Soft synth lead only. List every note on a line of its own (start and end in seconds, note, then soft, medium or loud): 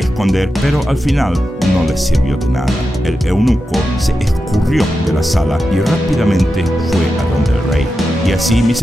0.03 0.57 F#4 loud
0.56 1.10 A4 loud
1.09 1.61 B4 loud
1.62 2.16 C#5 loud
2.15 2.41 B4 loud
2.41 3.97 F#4 loud
4.27 4.82 G4 loud
4.80 5.06 A4 loud
5.07 7.95 B4 loud
7.99 8.48 C#5 loud
8.52 8.80 B4 loud